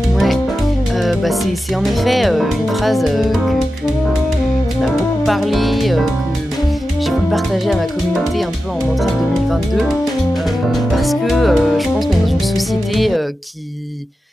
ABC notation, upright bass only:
X:1
M:4/4
L:1/8
Q:"Swing" 1/4=219
K:Cmix
V:1 name="Upright bass" clef=bass
C,,2 D,, z G,,,2 A,,,2 | G,,,2 D,,2 C,,2 G,,2 | F,,2 _A,,2 =A,,2 G,,2 | ^F,,2 D,,2 C,,2 D,,2 |
C,,2 B,,,2 A,,,2 G,,,2 | A,,,2 =B,,,2 ^B,,,2 _E,,2 | D,, z E,,2 F,,2 A,,2 | G,, z F,, z E,, z D,,2 |
C,,2 B,,,2 A,,,2 ^C,,2 | D,,2 F,,2 G,,2 A,,2 | C,2 C,,2 G,,2 E,,2 | F,,2 B,,,2 A,,,2 B,,, z |]